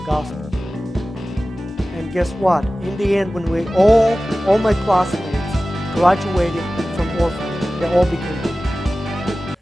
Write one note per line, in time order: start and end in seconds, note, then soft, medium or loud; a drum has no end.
0.00 0.27 B4 medium
0.00 closed hi-hat medium
0.11 0.27 B1 medium
0.11 0.31 B2 medium
0.11 0.31 F#3 medium
0.11 0.31 B3 loud
0.11 kick medium
0.11 snare loud
0.11 closed hi-hat medium
0.30 0.47 D2 medium
0.30 0.51 B2 medium
0.30 0.51 F#3 medium
0.30 closed hi-hat medium
0.43 closed hi-hat medium
0.53 0.69 B1 medium
0.53 1.58 B2 medium
0.53 0.72 B3 medium
0.53 0.72 D4 medium
0.53 0.73 G4 loud
0.53 kick loud
0.53 closed hi-hat medium
0.73 0.89 B1 medium
0.73 0.93 G3 medium
0.73 0.93 B3 medium
0.73 0.93 D4 medium
0.73 closed hi-hat soft
0.85 closed hi-hat medium
0.94 1.11 B1 medium
0.94 1.99 G3 medium
0.94 1.14 B3 medium
0.94 1.14 D4 medium
0.94 kick loud
0.94 snare loud
0.94 closed hi-hat soft
1.15 1.31 B1 medium
1.15 1.78 A3 medium
1.15 1.35 B3 medium
1.15 1.35 D4 medium
1.15 1.36 G4 medium
1.15 closed hi-hat medium
1.27 closed hi-hat medium
1.36 1.69 B1 medium
1.36 1.55 B3 medium
1.36 1.55 D4 medium
1.36 1.98 G4 medium
1.36 kick loud
1.36 snare soft
1.36 closed hi-hat medium
1.57 1.76 B3 medium
1.57 1.76 D4 medium
1.57 closed hi-hat medium
1.68 closed hi-hat medium
1.78 2.11 F#1 medium
1.78 2.82 A3 medium
1.78 1.98 B3 medium
1.78 1.98 D4 medium
1.78 1.98 G4 medium
1.78 kick loud
1.78 snare loud
1.78 closed hi-hat medium
1.99 2.18 B3 medium
1.99 2.18 D4 medium
1.99 2.20 G4 medium
1.99 closed hi-hat medium
2.10 closed hi-hat medium
2.20 2.37 C2 medium
2.20 2.40 C3 medium
2.20 2.40 G3 medium
2.20 2.40 C4 medium
2.20 kick loud
2.20 snare medium
2.41 2.57 C2 medium
2.41 2.60 C3 medium
2.41 2.60 E3 medium
2.41 2.61 G3 medium
2.41 high tom medium
2.61 2.95 C2 medium
2.61 2.81 C3 medium
2.61 3.66 E3 medium
2.61 2.81 G3 medium
2.61 kick medium
2.61 mid tom medium
2.82 3.02 C3 medium
2.82 3.03 G3 medium
2.82 3.44 A3 medium
2.82 3.03 C4 medium
2.82 mid tom medium
3.03 3.36 A1 medium
3.03 3.22 C3 medium
3.03 3.23 G3 medium
3.03 3.66 G4 medium
3.03 kick loud
3.15 mid tom medium
3.25 3.44 C3 medium
3.25 3.44 G3 medium
3.25 3.87 E4 medium
3.25 mid tom medium
3.36 mid tom medium
3.46 3.62 C2 medium
3.46 3.65 C3 medium
3.46 3.65 G3 medium
3.46 3.87 A3 medium
3.46 3.66 C4 medium
3.46 kick loud
3.46 floor tom medium
3.58 snare medium
3.66 3.82 C#2 medium
3.66 3.85 C3 medium
3.66 3.85 G3 medium
3.66 3.88 G4 medium
3.66 4.07 E5 medium
3.66 floor tom medium
3.79 snare medium
3.87 4.05 D2 loud
3.87 4.28 D3 loud
3.87 4.10 A3 loud
3.87 4.09 D4 loud
3.87 4.07 F#4 loud
3.87 4.71 A4 medium
3.87 4.70 D5 medium
3.87 4.70 F#5 medium
3.87 4.70 D6 medium
3.87 kick loud
3.87 crash loud
3.99 closed hi-hat soft
4.08 4.26 D2 medium
4.08 4.35 D3 medium
4.08 4.29 A3 medium
4.08 4.30 D4 medium
4.08 4.31 F#4 medium
4.08 4.47 D5 medium
4.08 closed hi-hat medium
4.20 closed hi-hat soft
4.29 4.46 D2 medium
4.29 4.69 D3 medium
4.29 4.51 A3 medium
4.29 4.50 D4 medium
4.29 4.48 F#4 medium
4.29 snare loud
4.29 closed hi-hat loud
4.48 4.67 B1 medium
4.48 4.71 D3 medium
4.48 4.70 D4 medium
4.48 4.69 F#4 medium
4.48 5.13 E5 loud
4.48 closed hi-hat medium
4.53 4.71 A3 medium
4.62 closed hi-hat soft
4.71 4.89 C2 loud
4.71 5.12 C3 loud
4.71 5.12 E3 medium
4.71 4.94 G3 loud
4.71 4.92 C4 loud
4.71 6.35 G4 medium
4.71 4.91 G4 loud
4.71 5.33 C5 medium
4.71 5.32 E5 medium
4.71 5.33 C6 medium
4.71 kick loud
4.71 closed hi-hat loud
4.91 5.09 C2 medium
4.91 5.19 E3 medium
4.91 5.14 C4 medium
4.91 5.14 G4 medium
4.91 closed hi-hat medium
4.96 5.13 G3 medium
5.02 snare soft
5.02 closed hi-hat medium
5.11 5.29 G2 medium
5.11 5.32 C3 loud
5.11 5.33 E3 loud
5.11 5.33 G3 loud
5.11 5.33 C4 loud
5.11 5.55 G5 loud
5.11 snare loud
5.11 closed hi-hat loud
5.15 5.32 G4 loud
5.23 closed hi-hat medium
5.33 5.50 G1 loud
5.33 5.52 G2 medium
5.33 5.53 D3 medium
5.33 5.61 E3 medium
5.33 5.54 G3 medium
5.33 5.54 B3 medium
5.33 5.54 D4 medium
5.33 5.55 G4 loud
5.33 8.00 D5 medium
5.33 6.36 E5 medium
5.33 6.36 B5 medium
5.33 kick medium
5.33 closed hi-hat medium
5.44 closed hi-hat medium
5.53 5.88 G1 loud
5.53 5.95 G2 loud
5.53 5.96 D3 loud
5.53 5.77 G3 loud
5.53 5.76 B3 loud
5.53 5.75 D4 loud
5.53 5.74 G4 loud
5.53 5.95 E5 loud
5.53 kick loud
5.53 closed hi-hat loud
5.65 closed hi-hat medium
5.75 6.02 E3 medium
5.75 5.94 G3 medium
5.75 5.95 B3 medium
5.75 5.96 D4 medium
5.75 5.97 G4 medium
5.75 closed hi-hat medium
5.85 closed hi-hat medium
5.94 6.12 G1 medium
5.94 6.17 G3 medium
5.94 6.17 B3 medium
5.94 6.16 D4 medium
5.94 6.15 G4 medium
5.94 6.97 D5 medium
5.94 snare loud
5.94 closed hi-hat loud
6.15 6.33 G1 medium
6.15 6.37 E3 medium
6.15 6.37 G3 medium
6.15 6.37 B3 medium
6.15 6.36 D4 medium
6.15 6.36 G4 medium
6.15 closed hi-hat medium
6.27 closed hi-hat soft
6.36 6.54 G1 loud
6.36 6.76 G2 medium
6.36 6.77 D3 loud
6.36 6.59 G3 loud
6.36 6.59 A#3 loud
6.36 6.58 D4 loud
6.36 7.19 G4 medium
6.36 6.57 G4 loud
6.36 7.19 A#4 medium
6.36 8.01 A5 medium
6.36 kick loud
6.36 closed hi-hat loud
6.57 6.75 G1 loud
6.57 6.78 G3 medium
6.57 6.78 A#3 medium
6.57 6.78 D4 medium
6.57 6.79 G4 medium
6.57 6.84 A4 loud
6.57 closed hi-hat medium
6.77 7.12 E2 medium
6.77 7.18 G2 loud
6.77 7.17 D3 medium
6.77 7.19 G3 loud
6.77 7.19 A#3 medium
6.77 7.19 D4 loud
6.77 7.19 G4 loud
6.77 snare loud
6.77 closed hi-hat loud
6.88 closed hi-hat soft
6.97 7.20 G3 medium
6.97 7.20 A#3 medium
6.97 7.20 D4 medium
6.97 7.19 A4 medium
6.97 7.38 E5 loud
6.97 kick medium
6.97 closed hi-hat medium
7.09 closed hi-hat medium
7.18 7.37 D2 loud
7.18 7.61 D3 loud
7.18 7.60 F#3 medium
7.18 7.42 A3 loud
7.18 7.40 D4 loud
7.18 8.01 F#4 medium
7.18 7.38 F#4 loud
7.18 8.02 A4 medium
7.18 kick loud
7.18 closed hi-hat loud
7.30 closed hi-hat soft
7.39 7.57 D2 medium
7.39 7.68 F#3 medium
7.39 7.61 A3 medium
7.39 7.62 D4 medium
7.39 7.63 F#4 medium
7.39 7.80 D5 medium
7.39 closed hi-hat medium
7.51 closed hi-hat soft
7.60 7.78 D2 medium
7.60 8.02 F#3 medium
7.60 7.83 A3 medium
7.60 7.83 D4 medium
7.60 snare loud
7.60 closed hi-hat medium
7.64 7.81 F#4 medium
7.72 closed hi-hat soft
7.81 7.99 B1 loud
7.81 8.03 F#3 medium
7.81 8.02 D4 medium
7.81 8.02 F#4 medium
7.81 8.03 E5 medium
7.81 closed hi-hat medium
7.85 8.03 A3 medium
7.92 closed hi-hat soft
8.02 8.20 C2 medium
8.02 8.43 C3 loud
8.02 8.44 E3 loud
8.02 8.24 G3 loud
8.02 8.23 E4 loud
8.02 9.54 G4 medium
8.02 8.21 G4 loud
8.02 8.65 C5 medium
8.02 9.54 E5 medium
8.02 8.45 F#5 loud
8.02 8.65 C6 medium
8.02 kick loud
8.02 closed hi-hat loud
8.13 closed hi-hat soft
8.22 8.40 C2 medium
8.22 8.50 E3 medium
8.22 8.45 G3 medium
8.22 8.45 E4 medium
8.22 8.46 G4 medium
8.22 closed hi-hat medium
8.34 closed hi-hat soft
8.43 8.61 F#1 loud
8.43 8.64 C3 medium
8.43 8.64 E3 loud
8.43 8.65 G3 loud
8.43 8.65 E4 loud
8.43 8.85 E5 medium
8.43 snare loud
8.43 closed hi-hat loud
8.47 8.63 G4 loud
8.64 8.82 G1 loud
8.64 8.84 G2 medium
8.64 8.84 D3 medium
8.64 8.92 E3 medium
8.64 8.85 G3 medium
8.64 8.86 B3 loud
8.64 8.86 D4 loud
8.64 8.87 G4 loud
8.64 9.54 D5 medium
8.64 9.54 B5 medium
8.64 kick medium
8.64 closed hi-hat medium
8.75 closed hi-hat medium
8.85 9.20 G1 loud
8.85 9.27 G2 loud
8.85 9.27 D3 loud
8.85 9.07 G3 loud
8.85 9.06 B3 loud
8.85 9.05 D4 loud
8.85 9.04 G4 loud
8.85 9.07 D5 loud
8.85 kick loud
8.85 closed hi-hat loud
8.96 closed hi-hat medium
9.05 9.33 E3 medium
9.05 9.25 G3 medium
9.05 9.25 B3 medium
9.05 9.27 D4 medium
9.05 9.27 G4 medium
9.05 9.54 E5 medium
9.05 closed hi-hat medium
9.16 closed hi-hat medium
9.26 9.44 G1 medium
9.26 9.50 G3 medium
9.26 9.49 B3 medium
9.26 9.47 D4 medium
9.26 9.47 G4 medium
9.26 snare loud
9.26 closed hi-hat loud
9.47 9.54 G1 medium
9.47 9.54 E3 medium
9.47 9.54 G3 medium
9.47 9.54 B3 medium
9.47 9.54 D4 medium
9.47 9.54 G4 medium
9.47 closed hi-hat medium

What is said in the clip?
gospel. And guess what? In the end, when we all, all my classmates graduated from orphanage, they all became believers.